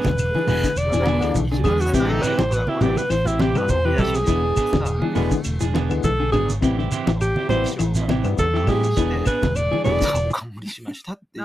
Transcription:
Already playing: B4
0.05 E1 D3, kick, snare, high conga, shekere
0.18 ride bell, high conga, claves, shekere
0.35 E3 D4 G#4, high conga
0.47 E1 D3 E3 G#3 B3 D4 G#4, open hi-hat, low conga, shekere
0.64 D3, kick, shekere
0.76 E1 D5, ride bell, high conga, claves, shekere
0.93 E3 D4 G#4, snare, shekere
1.06 D3 B3 D4 G#4, snare, ride bell, high conga
1.21 D2 D3 E3 G#3 D4, ride bell, claves, shekere
1.34 B1 E3, kick, ride bell, high conga, shekere
1.51 D3 D4 G#4
1.64 E2 D3 B3 D4 G#4, kick, ride bell, low conga, claves, shekere
1.81 F#4, shekere
1.93 A1 C3 E3 G3 B3 C4 E4 G4, kick, ride bell, shekere
2.09 D3 C4 E4 G4 A4
2.22 E3 C4 E4 G4 B4, muted fingered electric bass stroke, ride bell, claves, shekere
2.38 A1 E3 C5, snare, ride bell, high conga, shekere
2.52 B4, ride bell, high conga, claves, shekere
2.67 C4 E4 G4, high conga
2.81 A1 C3 E3 G3 B3 C4 E4 G4, ride bell, low conga, shekere
2.96 B4, ride bell, high conga, shekere
3.10 A1 E3 C5, snare, ride bell, high conga, claves, shekere
3.26 C4 E4 G4, low conga, shekere
3.39 C3 E3 C4 E4 G4, snare, ride bell, high conga
3.55 G2 C3 E3 G3 B3 B4, claves, shekere
3.69 E2 C5, kick, ride bell, high conga, shekere
3.85 E3 C4 G4 B4, muted clean electric guitar stroke
3.98 B1 E3 G3 C4 E4 G4 A4, kick, open hi-hat, low conga, claves, shekere
4.14 G#4, snare, ride bell, shekere
4.27 E1 D3 E3 G#3 B3 D4 G#4, kick, ride bell, shekere
4.43 D4 G#4
4.56 B3 D4 G#4, muted fingered electric bass stroke, kick, snare, ride bell, claves, shekere
4.73 E1 D3, kick, snare, high conga, shekere
4.86 ride bell, high conga, claves, shekere
5.02 E3 D4 G#4, high conga
5.15 E1 D3 E3 G#3 B3 D4 G#4, open hi-hat, low conga, shekere
5.31 D3, kick, high conga, shekere
5.44 E1, snare, ride bell, high conga, claves, shekere
5.60 E3 D4 G#4, snare, shekere
5.74 D3 B3 D4 G#4, snare, ride bell, high conga
5.89 D2 D3 E3 G#3 B3, ride bell, claves, shekere
6.03 B1 E3 A4, kick, ride bell, high conga, shekere
6.20 D3 D4 G#4
6.32 G#1 D3 B3 D4 G#4, kick, ride bell, low conga, claves, shekere
6.49 high conga, shekere
6.60 A1 C3 E3 G3 B3 C4 E4 G4, kick, ride bell, shekere
6.78 D3 C4 E4 G4, snare
6.91 E3 C4 E4 G4, muted fingered electric bass stroke, snare, ride bell, claves, shekere
7.07 A1 E3, snare, ride bell, high conga, shekere
7.20 G4, ride bell, high conga, claves, shekere
7.36 C4 E4 G4, high conga
7.48 A1 C3 E3 G3 B3 C4 E4 G4 C5, muted clean electric guitar stroke, ride bell, low conga, shekere
7.66 ride bell, shekere
7.79 A1 E3, ride bell, high conga, claves, shekere
7.95 C4 E4, muted clean electric guitar stroke, snare, shekere
8.08 C3 E3 C4 E4 G4, snare, ride bell, high conga
8.24 G2 C3 E3 G3 B3, claves, shekere
8.38 E2 A4, kick, ride bell, high conga, shekere
8.54 E3 C4 E4 G4, snare
8.67 A2 E3 G3 C4 E4 G4 G#4, kick, open hi-hat, low conga, claves, shekere
8.83 ride bell, shekere
8.97 E1 D3 E3 G#3 B3 D4 G#4, kick, snare, ride bell, shekere
9.13 D4 G#4
9.26 B3 D4 G#4 B4, muted fingered electric bass stroke, kick, snare, ride bell, claves, shekere
9.42 E1 D3, kick, snare, high conga, shekere
9.56 D5, snare, ride bell, high conga, claves, shekere
9.71 E3 D4 G#4, high conga
9.84 E1 D3 E3 G#3 B3 D4 G#4 D5, open hi-hat, low conga, shekere
10.01 D3, kick, high conga, shekere
10.14 E1, snare, ride bell, high conga, claves, shekere
10.30 E3 G#4, low conga, shekere

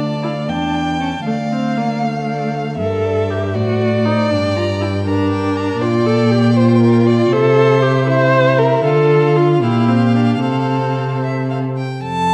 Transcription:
Already playing: D2 D5 A5
0.23 E4 F5
0.48 E2 D4 G5 A5
0.74 G5
1.00 C#4 A5
1.26 D2 A3 D5 F5
1.52 C4 F5
1.77 A#3 D5
2.02 A3 F5
2.28 D5
2.54 F5
2.79 G2 A4 A#4 E5
3.04 D5
3.30 G4 A#4
3.55 A2 F#4 C5 D5
3.81 D5
4.05 D#4 C5
4.30 G2 D4 G5
4.55 F4 A#5
4.81 E4 G5
5.06 D4 A#4 A#5
5.31 G5
5.56 A#5
5.81 A#2 F4 D5 G5
6.06 A4
6.31 G4
6.56 F4 C5
6.81 A#4
7.07 D5
7.32 C3 A4 C5 E5
7.82 G4
8.08 E4 C5
8.58 A#4
8.84 D3 F4 A4 F5
9.37 F4
9.63 A#2 E4 G4
9.88 C4
10.15 D4
10.42 C3 C4 A4
11.23 E5
11.50 F5
11.77 G5
12.03 F2 A4 A5

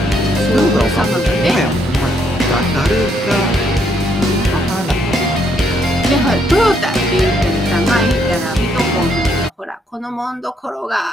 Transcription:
Already playing: G1 F2 G2 C3 F3 G#3 C4
0.11 F2 C3 F3 G#3 C4 D#5, kick, open hi-hat
0.24 snare
0.35 C5, open hi-hat
0.58 snare, open hi-hat
0.79 F1 F2, kick, open hi-hat
0.84 A#4
1.04 C5, open hi-hat
1.25 A#1 A#2, kick, open hi-hat
1.48 D#2 D#3, snare, open hi-hat
1.71 F1 F2 C3 F3 G#3 C4, open hi-hat
1.93 F1 F2 C3 F3 G#3 C4, kick, open hi-hat
2.07 snare
2.18 open hi-hat
2.39 G#1 G#2 A#4 D#5, snare, open hi-hat
2.62 F1 F2 A#4 D#5, open hi-hat
2.85 F1 F2 G#4 C5, kick, open hi-hat
2.98 snare
3.08 G#4 C5, muted overdriven electric guitar stroke, muted fingered electric bass stroke, open hi-hat
3.30 A#1 A#2 F4 A#4, snare, open hi-hat
3.53 G1 F2 G2 C3 F3 G#3 C4 F4 A#4, kick, open hi-hat
3.76 F2 C3 F3 G#3 C4 F4, kick, open hi-hat
4.00 open hi-hat
4.22 snare, open hi-hat
4.44 F1 F2, kick, open hi-hat
4.68 open hi-hat
4.89 A#1 A#2, kick, open hi-hat
5.11 D#2 D#3 F5, snare, open hi-hat
5.36 F1 F2 C3 F3 G#3 C4 D#5, open hi-hat
5.58 F1 F2 C3 F3 G#3 C4 G#4 A#4, kick, open hi-hat
5.82 F5, open hi-hat
6.03 G#1 G#2 D#5, snare, clap, open hi-hat
6.27 F1 F2 A#4, open hi-hat
6.49 F1 F2 F5, kick, clap, open hi-hat
6.63 snare
6.72 D#5, muted overdriven electric guitar stroke, muted fingered electric bass stroke, open hi-hat
6.94 A#1 A#2 A#4, snare, clap, open hi-hat
7.18 G1 F2 G2 C3 F3 G#3 C4 F5, kick, open hi-hat
7.42 F2 C3 F3 G#3 C4 D#5, kick, open hi-hat
7.54 snare
7.66 A#4, open hi-hat
7.87 C5, snare, clap, open hi-hat
8.10 F1 F2, kick, open hi-hat
8.33 clap, open hi-hat
8.45 snare
8.55 A#1 A#2, kick, open hi-hat
8.79 D#2 D#3 F5, snare, clap, open hi-hat
8.96 D#5
9.01 F1 F2 C3 F3 G#3 C4, open hi-hat
9.05 F2
9.11 F5
9.25 F1 F2 C3 F3 G#3 C4 F5, kick, open hi-hat
9.44 D#5

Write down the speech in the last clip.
うんトヨタおかんむりって、もはやもうほんま、だ誰がうん。ってもう分からなくなっちゃってる。ね。で、ほらトヨタって言ったらさ、まあうん言ったら、水戸黄門のほら、この門どころが、